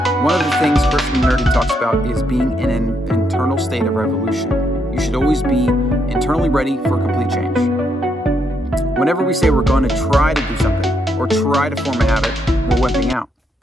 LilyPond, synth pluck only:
\new Staff \with { instrumentName = "Synth pluck" } { \time 4/4 \key fis \minor \tempo 4 = 128 <b' b''>8 <d'' d'''>8 <fis'' fis'''>8 <d'' d'''>4 <e'' e'''>8 <fis'' fis'''>8 <cis'' cis'''>8 | <a a'>8 <cis' cis''>8 <e' e''>8 <cis' cis''>4 <e' e''>8 <fis' fis''>8 <e' e''>8 | <a a'>8 <cis' cis''>8 <e' e''>8 <cis' cis''>4 <e' e''>8 <fis' fis''>8 <cis' cis''>8 | <b b'>8 <d' d''>8 <fis' fis''>8 <d' d''>4 <e' e''>8 <fis' fis''>8 <fis' fis''>8 |
<b b'>8 <d' d''>8 <fis' fis''>8 <d' d''>4 <e' e''>8 <fis' fis''>8 <cis' cis''>8 | <a a'>8 <cis' cis''>8 <e' e''>8 <cis' cis''>4 <e' e''>8 <fis' fis''>8 <e' e''>8 | <a a'>8 <cis' cis''>8 <e' e''>8 <cis' cis''>4 <e' e''>8 <fis' fis''>8 <cis' cis''>8 | }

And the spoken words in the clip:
One of the things Nerdy talks about is being in an internal state of revolution. You should always be internally ready for a complete change. Whenever we say we're going to try to do something or try to form a habit, we're wimping out.